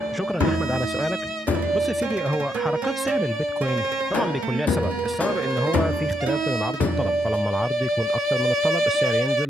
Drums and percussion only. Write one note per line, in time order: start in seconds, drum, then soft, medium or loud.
0.41 darbuka dum medium
0.41 frame drum medium
0.95 darbuka ka soft
1.48 riq medium
1.48 frame drum medium
1.48 darbuka dum medium
2.01 riq soft
2.54 riq soft
3.08 riq soft
3.08 darbuka ka soft
3.61 riq soft
3.61 darbuka ka soft
4.14 riq soft
4.14 darbuka tek medium
4.14 frame drum medium
4.67 riq medium
4.67 frame drum medium
4.67 darbuka dum medium
5.20 riq medium
5.20 darbuka tek medium
5.20 frame drum medium
5.74 riq soft
5.74 frame drum medium
5.74 darbuka dum medium
6.28 riq soft
6.80 riq soft
6.80 darbuka dum medium
6.80 frame drum medium
7.34 riq soft
8.40 riq soft
8.40 darbuka ka soft
8.94 riq soft
8.94 darbuka ka soft